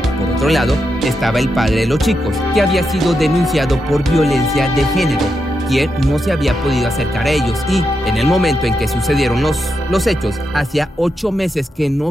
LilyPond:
<<
  \new Staff \with { instrumentName = "Grand piano" } { \time 6/8 \key c \major \tempo 4. = 50 <b e' g' b'>4 r8 <c e' g' a'>4 r8 | <c' d' a' fis''>4 r8 <c' d' fis' b'>4 r8 | <b d' g' b'>4 r8 <b d' g' b'>4 r8 | <c' e' g' b'>2.~ |
<c' e' g' b'>2. | }
  \new Staff \with { instrumentName = "Grand piano" } { \clef bass \time 6/8 \key c \major c4. r4. | d4. r4. | g,4. r4. | c,2.~ |
c,2. | }
  \new Staff \with { instrumentName = "String section" } { \time 6/8 \key c \major << { e'4. e'4 r8 | r8 g'4 fis'4 r8 | g'2~ g'8 r8 | g'2.~ |
g'2. | } \\ { <g b>4. <g b>4. | r8 c'4 <a c'>4. | <b d'>2~ <b d'>8 r8 | r2. |
r2. | } >> }
  \new Staff \with { instrumentName = "Tonewheel organ" } { \time 6/8 \key c \major r2. | r2. | r2 a''8 d''8 | r2. |
r2. | }
  \new Staff \with { instrumentName = "Tonewheel organ" } { \time 6/8 \key c \major <c e b f' g'>2. | <d a c' e' fis''>2. | <d g b g'>2. | <e c' g' b'>2.~ |
<e c' g' b'>2. | }
  \new Staff \with { instrumentName = "Analog synth bass" } { \clef bass \time 6/8 \key c \major c,4. g,,4. | d,4. a,,4. | g,,4. d,4. | c,2.~ |
c,2. | }
  \new DrumStaff \with { instrumentName = "Drums" } \drummode { \time 6/8 <hh bd>8 hh8 <hh bd sn>8 <hh sn>8 hh8 <hh bd>8 | <hh bd>8 hh8 hh8 <hh sn>8 hh8 <hh bd>8 | <hh bd>8 hh8 <hh bd sn>8 <hh sn>8 hh8 <hh bd>8 | <cymc bd>4. r4. |
r4. r4. | }
>>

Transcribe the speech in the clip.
Por otro lado, estaba el padre de los chicos, que había sido denunciado por violencia de género, quien no se había podido acercar a ellos y, en el momento en que sucedieron los, los hechos, hacía ocho meses que no